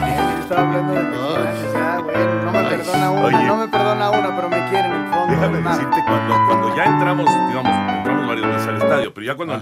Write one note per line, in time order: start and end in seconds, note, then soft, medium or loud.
0.00 0.12 D2 medium
0.00 0.10 F#5 medium
0.11 0.17 F#5 medium
0.18 0.39 B3 soft
0.18 0.39 D4 soft
0.18 0.40 G4 soft
0.18 0.46 G5 medium
0.52 0.57 F5 medium
0.57 0.90 D3 medium
0.57 0.80 F#4 soft
0.57 0.90 F#5 medium
0.96 1.17 B3 soft
0.96 1.18 D4 soft
0.96 1.18 E4 soft
0.96 1.29 E5 medium
1.35 1.69 A2 medium
1.35 1.58 D5 medium
1.63 1.74 C5 medium
1.75 1.96 B3 soft
1.75 1.97 D4 soft
1.75 1.97 E4 medium
1.75 2.03 B4 medium
2.08 2.14 D5 medium
2.14 2.48 A2 medium
2.14 2.48 C5 medium
2.53 2.75 A3 soft
2.53 2.76 D4 soft
2.53 2.76 F#4 soft
2.53 2.87 E5 medium
2.94 3.27 D3 medium
2.94 3.13 F#5 medium
3.17 3.30 G5 medium
3.33 3.54 A3 soft
3.33 3.54 D4 soft
3.33 3.54 F#4 soft
3.33 3.66 A5 medium
3.73 4.06 B2 medium
3.73 4.06 G5 medium
4.13 4.34 G3 soft
4.13 4.34 D4 soft
4.13 4.35 G4 medium
4.13 4.46 F#5 medium
4.51 4.84 B2 medium
4.51 4.71 E5 medium
4.75 5.08 G5 medium
4.90 5.11 G3 soft
4.90 5.12 D4 medium
4.90 5.12 G4 medium
5.12 5.79 G#5 medium
5.29 5.62 E2 medium
5.29 5.52 G#3 soft
5.68 5.90 B3 soft
5.68 5.90 D4 soft
5.68 5.90 E4 medium
5.92 6.25 A5 medium
6.07 6.41 A2 medium
6.07 6.30 C#4 medium
6.32 6.73 B5 medium
6.48 6.69 G3 medium
6.48 6.70 C#4 medium
6.48 6.70 E4 medium
6.80 6.86 G#5 medium
6.86 7.19 D3 medium
6.86 7.09 F#4 soft
6.86 7.19 A5 medium
7.26 7.48 F#3 soft
7.26 7.48 C4 soft
7.26 7.48 D#4 soft
7.26 7.59 A5 loud
7.65 7.98 G2 medium
7.65 7.88 B3 soft
7.65 7.85 G5 medium
7.88 8.02 F#5 medium
8.05 8.26 G3 soft
8.05 8.26 B3 medium
8.05 8.27 D4 medium
8.43 8.76 A2 medium
8.43 8.66 C#4 soft
8.43 8.77 A4 medium
8.81 9.03 G3 soft
8.81 9.04 A3 soft
8.81 9.04 C#4 medium
8.81 9.04 C#5 medium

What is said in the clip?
Bien, yo estaba hablando del de. Gigantes, ya, bueno, no me Ay. perdona una, Oye. no me perdona una, pero me quiere en el fondo Déjame del mar. decirte, cuando, cuando ya entramos, digamos, entramos varias veces al estadio, pero ya cuando Ajá.